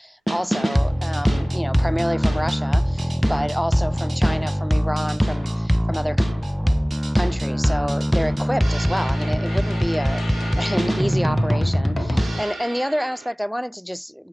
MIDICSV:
0, 0, Header, 1, 3, 480
1, 0, Start_track
1, 0, Tempo, 490998
1, 739, Time_signature, 4, 2, 24, 8
1, 6019, Tempo, 485830
1, 13105, End_track
2, 0, Start_track
2, 0, Title_t, "Picked electric bass"
2, 0, Program_c, 0, 34
2, 738, Note_on_c, 0, 28, 83
2, 1170, Note_off_c, 0, 28, 0
2, 1223, Note_on_c, 0, 28, 78
2, 1438, Note_off_c, 0, 28, 0
2, 1457, Note_on_c, 0, 28, 68
2, 1674, Note_off_c, 0, 28, 0
2, 1706, Note_on_c, 0, 28, 82
2, 1920, Note_off_c, 0, 28, 0
2, 1951, Note_on_c, 0, 38, 81
2, 2163, Note_off_c, 0, 38, 0
2, 2191, Note_on_c, 0, 28, 83
2, 2403, Note_off_c, 0, 28, 0
2, 2418, Note_on_c, 0, 38, 84
2, 2636, Note_off_c, 0, 38, 0
2, 2675, Note_on_c, 0, 28, 79
2, 2886, Note_off_c, 0, 28, 0
2, 2910, Note_on_c, 0, 28, 85
2, 3123, Note_off_c, 0, 28, 0
2, 3159, Note_on_c, 0, 38, 78
2, 3368, Note_off_c, 0, 38, 0
2, 3381, Note_on_c, 0, 28, 71
2, 3598, Note_off_c, 0, 28, 0
2, 3641, Note_on_c, 0, 28, 90
2, 3849, Note_off_c, 0, 28, 0
2, 3863, Note_on_c, 0, 28, 80
2, 4079, Note_off_c, 0, 28, 0
2, 4125, Note_on_c, 0, 28, 91
2, 4332, Note_off_c, 0, 28, 0
2, 4345, Note_on_c, 0, 31, 85
2, 4561, Note_off_c, 0, 31, 0
2, 4605, Note_on_c, 0, 33, 76
2, 5026, Note_off_c, 0, 33, 0
2, 5085, Note_on_c, 0, 33, 72
2, 5290, Note_off_c, 0, 33, 0
2, 5312, Note_on_c, 0, 33, 80
2, 5523, Note_off_c, 0, 33, 0
2, 5568, Note_on_c, 0, 33, 86
2, 5771, Note_off_c, 0, 33, 0
2, 5788, Note_on_c, 0, 30, 80
2, 6000, Note_off_c, 0, 30, 0
2, 6042, Note_on_c, 0, 33, 84
2, 6249, Note_off_c, 0, 33, 0
2, 6279, Note_on_c, 0, 30, 79
2, 6526, Note_off_c, 0, 30, 0
2, 6526, Note_on_c, 0, 38, 82
2, 6732, Note_off_c, 0, 38, 0
2, 6761, Note_on_c, 0, 38, 76
2, 6969, Note_off_c, 0, 38, 0
2, 7002, Note_on_c, 0, 35, 78
2, 7210, Note_off_c, 0, 35, 0
2, 7257, Note_on_c, 0, 38, 69
2, 7458, Note_off_c, 0, 38, 0
2, 7483, Note_on_c, 0, 38, 87
2, 7690, Note_off_c, 0, 38, 0
2, 7724, Note_on_c, 0, 38, 80
2, 7931, Note_off_c, 0, 38, 0
2, 7960, Note_on_c, 0, 38, 80
2, 8168, Note_off_c, 0, 38, 0
2, 8207, Note_on_c, 0, 38, 72
2, 8412, Note_off_c, 0, 38, 0
2, 8440, Note_on_c, 0, 33, 81
2, 11880, Note_off_c, 0, 33, 0
2, 11962, Note_on_c, 0, 33, 89
2, 12166, Note_off_c, 0, 33, 0
2, 13105, End_track
3, 0, Start_track
3, 0, Title_t, "Drums"
3, 263, Note_on_c, 9, 38, 60
3, 361, Note_off_c, 9, 38, 0
3, 503, Note_on_c, 9, 38, 84
3, 601, Note_off_c, 9, 38, 0
3, 626, Note_on_c, 9, 38, 96
3, 724, Note_off_c, 9, 38, 0
3, 738, Note_on_c, 9, 42, 63
3, 739, Note_on_c, 9, 36, 111
3, 836, Note_off_c, 9, 42, 0
3, 837, Note_off_c, 9, 36, 0
3, 991, Note_on_c, 9, 42, 59
3, 1089, Note_off_c, 9, 42, 0
3, 1106, Note_on_c, 9, 42, 60
3, 1204, Note_off_c, 9, 42, 0
3, 1224, Note_on_c, 9, 36, 93
3, 1229, Note_on_c, 9, 42, 66
3, 1239, Note_on_c, 9, 38, 99
3, 1322, Note_off_c, 9, 36, 0
3, 1327, Note_off_c, 9, 42, 0
3, 1337, Note_off_c, 9, 38, 0
3, 1469, Note_on_c, 9, 42, 62
3, 1567, Note_off_c, 9, 42, 0
3, 1704, Note_on_c, 9, 42, 65
3, 1705, Note_on_c, 9, 36, 104
3, 1802, Note_off_c, 9, 36, 0
3, 1802, Note_off_c, 9, 42, 0
3, 1938, Note_on_c, 9, 42, 57
3, 2036, Note_off_c, 9, 42, 0
3, 2182, Note_on_c, 9, 42, 61
3, 2185, Note_on_c, 9, 36, 88
3, 2191, Note_on_c, 9, 38, 91
3, 2279, Note_off_c, 9, 42, 0
3, 2283, Note_off_c, 9, 36, 0
3, 2289, Note_off_c, 9, 38, 0
3, 2428, Note_on_c, 9, 42, 71
3, 2525, Note_off_c, 9, 42, 0
3, 2671, Note_on_c, 9, 36, 112
3, 2676, Note_on_c, 9, 42, 67
3, 2768, Note_off_c, 9, 36, 0
3, 2773, Note_off_c, 9, 42, 0
3, 2919, Note_on_c, 9, 42, 70
3, 3017, Note_off_c, 9, 42, 0
3, 3032, Note_on_c, 9, 42, 60
3, 3130, Note_off_c, 9, 42, 0
3, 3156, Note_on_c, 9, 36, 105
3, 3158, Note_on_c, 9, 42, 59
3, 3167, Note_on_c, 9, 38, 98
3, 3254, Note_off_c, 9, 36, 0
3, 3255, Note_off_c, 9, 42, 0
3, 3265, Note_off_c, 9, 38, 0
3, 3408, Note_on_c, 9, 42, 59
3, 3506, Note_off_c, 9, 42, 0
3, 3641, Note_on_c, 9, 36, 114
3, 3647, Note_on_c, 9, 42, 64
3, 3739, Note_off_c, 9, 36, 0
3, 3745, Note_off_c, 9, 42, 0
3, 3888, Note_on_c, 9, 42, 49
3, 3986, Note_off_c, 9, 42, 0
3, 4006, Note_on_c, 9, 42, 57
3, 4103, Note_off_c, 9, 42, 0
3, 4123, Note_on_c, 9, 36, 89
3, 4129, Note_on_c, 9, 42, 57
3, 4139, Note_on_c, 9, 38, 88
3, 4220, Note_off_c, 9, 36, 0
3, 4227, Note_off_c, 9, 42, 0
3, 4237, Note_off_c, 9, 38, 0
3, 4367, Note_on_c, 9, 42, 58
3, 4465, Note_off_c, 9, 42, 0
3, 4602, Note_on_c, 9, 36, 94
3, 4605, Note_on_c, 9, 42, 60
3, 4700, Note_off_c, 9, 36, 0
3, 4703, Note_off_c, 9, 42, 0
3, 4851, Note_on_c, 9, 42, 64
3, 4949, Note_off_c, 9, 42, 0
3, 4973, Note_on_c, 9, 42, 64
3, 5070, Note_off_c, 9, 42, 0
3, 5084, Note_on_c, 9, 36, 91
3, 5088, Note_on_c, 9, 42, 64
3, 5098, Note_on_c, 9, 38, 101
3, 5182, Note_off_c, 9, 36, 0
3, 5186, Note_off_c, 9, 42, 0
3, 5195, Note_off_c, 9, 38, 0
3, 5335, Note_on_c, 9, 42, 64
3, 5433, Note_off_c, 9, 42, 0
3, 5568, Note_on_c, 9, 36, 97
3, 5574, Note_on_c, 9, 42, 71
3, 5666, Note_off_c, 9, 36, 0
3, 5672, Note_off_c, 9, 42, 0
3, 5809, Note_on_c, 9, 42, 53
3, 5906, Note_off_c, 9, 42, 0
3, 6045, Note_on_c, 9, 36, 103
3, 6051, Note_on_c, 9, 42, 62
3, 6061, Note_on_c, 9, 38, 94
3, 6144, Note_off_c, 9, 36, 0
3, 6150, Note_off_c, 9, 42, 0
3, 6160, Note_off_c, 9, 38, 0
3, 6285, Note_on_c, 9, 42, 64
3, 6384, Note_off_c, 9, 42, 0
3, 6523, Note_on_c, 9, 36, 106
3, 6523, Note_on_c, 9, 42, 65
3, 6621, Note_off_c, 9, 42, 0
3, 6622, Note_off_c, 9, 36, 0
3, 6759, Note_on_c, 9, 42, 69
3, 6858, Note_off_c, 9, 42, 0
3, 6880, Note_on_c, 9, 42, 61
3, 6978, Note_off_c, 9, 42, 0
3, 7004, Note_on_c, 9, 36, 100
3, 7004, Note_on_c, 9, 42, 64
3, 7014, Note_on_c, 9, 38, 99
3, 7103, Note_off_c, 9, 36, 0
3, 7103, Note_off_c, 9, 42, 0
3, 7113, Note_off_c, 9, 38, 0
3, 7243, Note_on_c, 9, 42, 67
3, 7342, Note_off_c, 9, 42, 0
3, 7483, Note_on_c, 9, 36, 99
3, 7485, Note_on_c, 9, 42, 63
3, 7582, Note_off_c, 9, 36, 0
3, 7583, Note_off_c, 9, 42, 0
3, 7721, Note_on_c, 9, 42, 58
3, 7820, Note_off_c, 9, 42, 0
3, 7845, Note_on_c, 9, 42, 61
3, 7944, Note_off_c, 9, 42, 0
3, 7961, Note_on_c, 9, 42, 59
3, 7962, Note_on_c, 9, 36, 99
3, 7971, Note_on_c, 9, 38, 96
3, 8060, Note_off_c, 9, 42, 0
3, 8061, Note_off_c, 9, 36, 0
3, 8070, Note_off_c, 9, 38, 0
3, 8202, Note_on_c, 9, 42, 60
3, 8301, Note_off_c, 9, 42, 0
3, 8439, Note_on_c, 9, 36, 94
3, 8439, Note_on_c, 9, 49, 80
3, 8538, Note_off_c, 9, 36, 0
3, 8538, Note_off_c, 9, 49, 0
3, 8678, Note_on_c, 9, 49, 41
3, 8679, Note_on_c, 9, 36, 68
3, 8777, Note_off_c, 9, 49, 0
3, 8778, Note_off_c, 9, 36, 0
3, 8795, Note_on_c, 9, 57, 44
3, 8894, Note_off_c, 9, 57, 0
3, 8916, Note_on_c, 9, 49, 41
3, 8918, Note_on_c, 9, 36, 56
3, 9015, Note_off_c, 9, 49, 0
3, 9016, Note_off_c, 9, 36, 0
3, 9038, Note_on_c, 9, 57, 40
3, 9137, Note_off_c, 9, 57, 0
3, 9154, Note_on_c, 9, 49, 41
3, 9155, Note_on_c, 9, 36, 53
3, 9252, Note_off_c, 9, 49, 0
3, 9254, Note_off_c, 9, 36, 0
3, 9280, Note_on_c, 9, 57, 42
3, 9379, Note_off_c, 9, 57, 0
3, 9396, Note_on_c, 9, 36, 63
3, 9400, Note_on_c, 9, 49, 44
3, 9495, Note_off_c, 9, 36, 0
3, 9498, Note_off_c, 9, 49, 0
3, 9524, Note_on_c, 9, 57, 40
3, 9623, Note_off_c, 9, 57, 0
3, 9635, Note_on_c, 9, 36, 53
3, 9643, Note_on_c, 9, 49, 37
3, 9733, Note_off_c, 9, 36, 0
3, 9742, Note_off_c, 9, 49, 0
3, 9754, Note_on_c, 9, 57, 47
3, 9853, Note_off_c, 9, 57, 0
3, 9871, Note_on_c, 9, 36, 60
3, 9875, Note_on_c, 9, 49, 45
3, 9969, Note_off_c, 9, 36, 0
3, 9974, Note_off_c, 9, 49, 0
3, 9994, Note_on_c, 9, 57, 47
3, 10093, Note_off_c, 9, 57, 0
3, 10105, Note_on_c, 9, 36, 57
3, 10108, Note_on_c, 9, 49, 49
3, 10204, Note_off_c, 9, 36, 0
3, 10207, Note_off_c, 9, 49, 0
3, 10215, Note_on_c, 9, 57, 45
3, 10313, Note_off_c, 9, 57, 0
3, 10333, Note_on_c, 9, 49, 50
3, 10339, Note_on_c, 9, 36, 59
3, 10432, Note_off_c, 9, 49, 0
3, 10438, Note_off_c, 9, 36, 0
3, 10452, Note_on_c, 9, 57, 45
3, 10551, Note_off_c, 9, 57, 0
3, 10579, Note_on_c, 9, 38, 86
3, 10678, Note_off_c, 9, 38, 0
3, 10693, Note_on_c, 9, 38, 82
3, 10791, Note_off_c, 9, 38, 0
3, 10808, Note_on_c, 9, 48, 82
3, 10907, Note_off_c, 9, 48, 0
3, 10932, Note_on_c, 9, 48, 74
3, 11031, Note_off_c, 9, 48, 0
3, 11051, Note_on_c, 9, 48, 91
3, 11150, Note_off_c, 9, 48, 0
3, 11175, Note_on_c, 9, 47, 85
3, 11274, Note_off_c, 9, 47, 0
3, 11301, Note_on_c, 9, 47, 95
3, 11399, Note_off_c, 9, 47, 0
3, 11410, Note_on_c, 9, 45, 87
3, 11509, Note_off_c, 9, 45, 0
3, 11531, Note_on_c, 9, 45, 75
3, 11629, Note_off_c, 9, 45, 0
3, 11645, Note_on_c, 9, 45, 90
3, 11744, Note_off_c, 9, 45, 0
3, 11757, Note_on_c, 9, 43, 88
3, 11855, Note_off_c, 9, 43, 0
3, 11888, Note_on_c, 9, 43, 100
3, 11959, Note_on_c, 9, 49, 93
3, 11964, Note_on_c, 9, 36, 97
3, 11969, Note_on_c, 9, 38, 92
3, 11987, Note_off_c, 9, 43, 0
3, 12058, Note_off_c, 9, 49, 0
3, 12063, Note_off_c, 9, 36, 0
3, 12068, Note_off_c, 9, 38, 0
3, 13105, End_track
0, 0, End_of_file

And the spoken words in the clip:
also um, you know primarily from Russia but also from China from Iran from from other countries so they're equipped as well. I mean it, it, wouldn't be a an easy operation. And and the other aspect i wanted to just